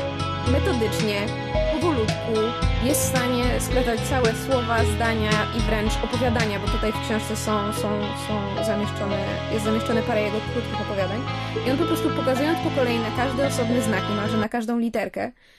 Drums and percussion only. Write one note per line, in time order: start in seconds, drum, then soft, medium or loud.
0.19 tambourine medium
0.46 floor tom loud
0.46 tambourine medium
0.73 tambourine medium
0.87 floor tom medium
0.99 snare loud
0.99 tambourine medium
1.27 floor tom medium
1.27 tambourine medium
1.54 kick medium
1.81 tambourine medium
1.95 floor tom medium
2.08 snare loud
2.08 tambourine medium
2.35 tambourine medium
2.62 kick loud
2.62 floor tom loud
2.62 tambourine medium
2.89 tambourine medium
3.02 floor tom soft
3.15 snare loud
3.15 tambourine medium
3.43 kick medium
3.43 floor tom medium
3.43 tambourine medium
3.70 kick medium
3.97 tambourine medium
4.11 floor tom medium
4.25 snare loud
4.25 tambourine medium
4.51 tambourine medium
4.78 floor tom loud
4.78 tambourine medium
5.05 tambourine medium
5.18 floor tom medium
5.32 snare loud
5.32 tambourine medium
5.59 kick medium
5.59 floor tom medium
5.59 tambourine medium
5.86 kick medium
6.13 tambourine medium
6.26 floor tom medium
6.40 snare loud
6.40 tambourine medium
6.67 kick medium
6.67 tambourine medium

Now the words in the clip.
metodycznie, powolutku, jest w stanie składać całe słowa, zdania i wręcz opowiadania, bo tutaj w książce są, są, są zamieszczone, jest zamieszczone parę jego krótkich opowiadań. I on po prostu pokazując po kolei na każdy osobny znak, niemalże na każdą literkę,